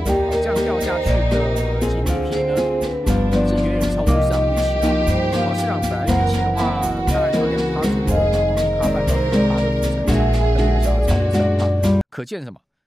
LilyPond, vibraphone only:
\new Staff \with { instrumentName = "Vibraphone" } { \time 4/4 \key ees \major \tempo 4 = 120 g'8 bes'4 c''8 d''8 bes'4 r8 | aes'8 c''4 ces''4 d''4. | \key c \minor ees''2 c''8 f''4. | fis''2 ees''8 ais'4. |
ees''4. d''8 c''8 d''4. | e''4. d''4 d''4. | }